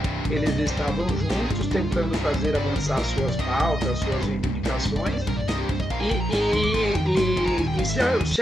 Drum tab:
CC |----------------|----------------|----------------|----------------|
RD |x-x-x-x-x-x-x-x-|x-x-x-x-x-x-x-x-|x-x-x-x-x-x-x-x-|x-x-x-x-x-x-x-x-|
SD |----o-------o---|----o-------o---|----o-------o---|----o-------o---|
BD |o-o---ooo-o---oo|o-o---ooo-o---oo|o-o---ooo-o---oo|o-o---ooo-o---oo|

CC |x---------------|
RD |--x-x-x-x-x-x-x-|
SD |----o-------o---|
BD |o-o---ooo-o---oo|